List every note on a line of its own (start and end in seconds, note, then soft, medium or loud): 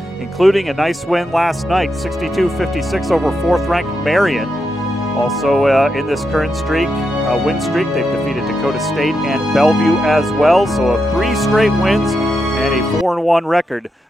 0.00 1.27 F#1 medium
0.00 0.59 F#2 soft
0.00 1.48 F#2 soft
0.00 0.72 C#3 soft
0.00 0.73 F#3 soft
0.00 0.45 C#4 soft
0.00 0.36 F#4 soft
0.00 0.30 A#4 soft
0.00 1.27 C#5 soft
0.00 1.27 F#5 soft
0.19 0.62 A#4 soft
0.33 0.72 B4 soft
0.45 0.88 C#4 soft
0.72 1.15 C#3 soft
0.72 1.13 C#5 soft
0.98 1.41 C#4 soft
1.12 1.51 D#5 soft
1.26 1.52 C#3 soft
1.50 2.19 C#2 medium
1.50 3.77 C#2 soft
1.50 1.87 C#3 soft
1.50 3.84 C#3 soft
1.50 6.06 G#3 medium
1.50 3.76 C#4 medium
1.50 3.01 E4 soft
1.50 3.01 G#4 medium
1.50 1.87 C#5 medium
1.50 3.01 C#6 medium
1.72 5.62 G#3 soft
1.78 2.18 C#4 soft
1.89 2.09 D#3 soft
1.89 2.64 G#3 soft
1.89 2.64 C#4 soft
1.89 3.60 C#4 soft
1.89 2.64 E4 soft
1.89 2.64 G#4 soft
1.89 2.09 D#5 medium
2.04 2.44 E4 soft
2.04 2.28 E5 medium
2.09 2.28 E3 soft
2.09 3.84 E4 soft
2.25 2.96 C#2 medium
2.25 2.70 G#2 soft
2.25 3.03 F#3 medium
2.25 3.03 F#5 medium
2.48 3.24 C#5 soft
2.54 2.95 C#4 soft
2.65 3.40 G#3 soft
2.65 3.40 C#4 soft
2.65 3.41 E4 soft
2.65 3.41 G#4 soft
2.65 3.05 E5 soft
2.80 3.20 G#2 soft
2.86 5.15 G#5 soft
3.02 3.72 C#2 medium
3.02 3.81 E3 medium
3.02 3.79 E4 medium
3.02 3.46 E4 soft
3.02 3.79 G#4 medium
3.02 3.80 E5 medium
3.02 3.85 E5 soft
3.02 3.80 C#6 medium
3.25 3.84 C#5 soft
3.30 3.71 G#4 soft
3.41 3.79 G#3 soft
3.41 3.79 C#4 soft
3.41 3.80 E4 soft
3.41 4.58 G#4 soft
3.41 3.80 G#4 soft
3.56 3.81 C#4 soft
3.62 3.84 C#4 soft
3.78 4.50 G#1 medium
3.78 6.13 G#2 medium
3.78 6.07 G#2 soft
3.78 4.57 D#3 medium
3.78 4.19 G#3 soft
3.78 4.19 B3 soft
3.78 6.06 B3 medium
3.78 4.57 D#4 medium
3.78 4.19 D#4 soft
3.78 4.57 G#4 medium
3.78 4.19 G#4 soft
3.78 4.56 D#5 medium
3.78 4.57 B5 medium
4.00 6.13 D#3 soft
4.06 4.48 B3 soft
4.20 4.96 G#3 soft
4.20 4.96 B3 soft
4.20 5.92 B3 soft
4.20 4.95 D#4 soft
4.20 4.95 G#4 soft
4.33 4.75 D#4 soft
4.40 6.13 D#4 soft
4.57 5.26 G#1 medium
4.57 5.00 D#3 soft
4.57 5.73 G#3 medium
4.57 6.07 D#4 soft
4.57 6.07 G#4 medium
4.57 5.72 G#4 soft
4.57 5.72 G#5 medium
4.57 6.07 B5 medium
4.79 5.53 B4 soft
4.86 5.26 B3 soft
4.96 5.70 G#3 soft
4.96 5.71 B3 soft
4.96 5.71 D#4 soft
4.96 5.71 G#4 soft
4.96 5.34 D#5 soft
5.11 5.51 D#3 soft
5.16 7.41 G#5 soft
5.35 6.02 G#1 medium
5.35 5.76 D#4 soft
5.35 6.14 D#5 soft
5.54 6.13 B4 soft
5.62 6.01 G#4 soft
5.71 6.09 G#3 soft
5.71 6.09 B3 soft
5.71 6.09 D#4 soft
5.71 6.10 G#4 soft
5.71 6.85 G#4 soft
5.88 6.12 B3 soft
5.93 6.14 B3 soft
6.10 6.76 C#2 medium
6.10 8.34 C#2 medium
6.10 6.28 C#3 medium
6.10 8.40 C#3 medium
6.10 10.48 G#3 medium
6.10 8.33 C#4 medium
6.10 7.58 E4 medium
6.10 7.58 G#4 medium
6.10 6.28 C#5 medium
6.10 7.30 C#6 medium
6.29 6.48 E3 medium
6.29 10.20 G#3 soft
6.29 6.48 E5 medium
6.37 6.76 C#4 soft
6.47 6.67 D#3 medium
6.47 7.21 G#3 medium
6.47 7.21 C#4 medium
6.47 8.17 C#4 soft
6.47 7.22 E4 medium
6.47 7.22 G#4 medium
6.47 6.66 D#5 medium
6.62 7.01 E4 soft
6.67 6.86 E3 medium
6.67 8.41 E4 soft
6.67 6.85 E5 medium
6.84 7.52 C#2 medium
6.84 7.26 G#2 soft
6.84 7.61 F#3 medium
6.84 7.97 G#4 medium
6.84 7.60 F#5 loud
7.05 7.79 C#5 soft
7.12 7.52 C#4 soft
7.23 7.97 G#3 medium
7.23 7.97 C#4 medium
7.23 7.98 E4 soft
7.23 7.98 G#4 soft
7.23 7.60 E5 medium
7.37 7.77 G#2 soft
7.43 9.71 G#5 medium
7.60 8.28 C#2 medium
7.60 8.37 E3 medium
7.60 8.09 E4 medium
7.60 8.02 E4 medium
7.60 8.09 G#4 medium
7.60 8.37 E5 medium
7.60 8.40 E5 medium
7.60 8.35 C#6 medium
7.80 8.40 C#5 medium
7.88 8.27 G#4 soft
7.98 8.36 G#3 medium
7.98 8.36 C#4 medium
7.98 8.37 E4 medium
7.98 9.14 G#4 medium
7.98 8.36 G#4 soft
8.13 8.37 C#4 soft
8.18 8.40 C#4 soft
8.36 9.05 G#1 medium
8.36 10.60 G#2 medium
8.36 10.67 G#2 medium
8.36 9.14 D#3 medium
8.36 8.74 G#3 soft
8.36 8.74 B3 medium
8.36 10.48 B3 medium
8.36 9.10 D#4 medium
8.36 8.75 D#4 medium
8.36 9.10 G#4 medium
8.36 8.75 G#4 medium
8.36 9.12 D#5 medium
8.36 9.14 B5 medium
8.57 10.67 D#3 soft
8.63 9.04 B3 soft
8.75 9.50 G#3 medium
8.75 9.51 B3 medium
8.75 10.45 B3 medium
8.75 9.51 D#4 medium
8.75 9.51 G#4 medium
8.88 9.30 D#4 soft
8.96 10.67 D#4 medium
9.13 9.81 G#1 medium
9.13 9.55 D#3 medium
9.13 10.27 G#3 medium
9.13 10.61 D#4 medium
9.13 10.60 G#4 medium
9.13 10.26 G#4 medium
9.13 10.24 G#5 loud
9.13 10.62 B5 medium
9.34 10.08 B4 medium
9.40 9.80 B3 soft
9.52 10.25 G#3 medium
9.52 10.25 B3 medium
9.52 10.25 D#4 medium
9.52 10.26 G#4 medium
9.52 9.89 D#5 medium
9.67 10.06 D#3 soft
9.73 11.95 G#5 medium
9.89 10.55 G#1 medium
9.89 10.30 D#4 medium
9.89 10.67 D#5 medium
10.09 10.67 B4 medium
10.15 10.54 G#4 soft
10.27 10.63 G#3 medium
10.27 10.63 B3 medium
10.27 10.64 D#4 medium
10.27 11.38 G#4 medium
10.27 10.64 G#4 medium
10.41 10.65 B3 medium
10.46 10.67 B3 soft
10.63 11.30 C#2 medium
10.63 12.86 C#2 medium
10.63 12.92 C#3 medium
10.63 12.11 G#3 medium
10.63 13.01 G#3 medium
10.63 12.90 E4 medium
10.63 12.86 E4 medium
10.63 13.01 G#4 medium
10.63 12.11 G#5 loud
10.63 12.86 C#6 medium
10.83 12.92 C#4 medium
10.91 11.29 G#3 soft
11.01 11.75 G#3 medium
11.01 12.70 G#3 medium
11.01 11.75 C#4 medium
11.01 11.75 E4 medium
11.01 11.75 G#4 medium
11.15 11.54 E4 medium
11.21 11.56 E4 medium
11.38 12.06 C#2 medium
11.38 11.80 G#2 medium
11.38 12.33 G#4 medium
11.57 12.52 E4 medium
11.66 12.06 G#3 medium
11.76 12.51 G#3 medium
11.76 12.51 C#4 medium
11.76 12.50 E4 medium
11.76 12.50 G#4 medium
11.76 12.15 E5 medium
11.91 12.31 G#2 medium
11.97 13.01 G#5 medium
12.14 12.80 C#2 medium
12.14 12.88 C#4 medium
12.14 12.56 E4 medium
12.14 12.92 E5 medium
12.14 12.89 C#6 loud
12.34 13.01 G#4 medium
12.41 12.80 G#4 medium
12.52 12.88 G#3 medium
12.52 12.88 C#4 medium
12.52 12.88 E4 medium
12.52 12.92 E4 medium
12.52 12.88 G#4 medium
12.66 12.90 G#3 medium
12.71 13.01 G#3 soft
12.88 13.01 G#1 medium
12.88 13.01 G#2 medium
12.88 13.01 G#3 medium
12.88 13.01 B3 medium
12.88 13.01 D#4 medium
12.88 13.01 G#4 medium
12.88 13.01 B5 loud
12.88 13.01 D#6 medium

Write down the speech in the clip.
including a nice win last night, 62-56 over fourth-ranked Marion. Also uh, in this current streak, uh, win streak, they've defeated Dakota State and Bellevue as well. So three straight wins and a four and one record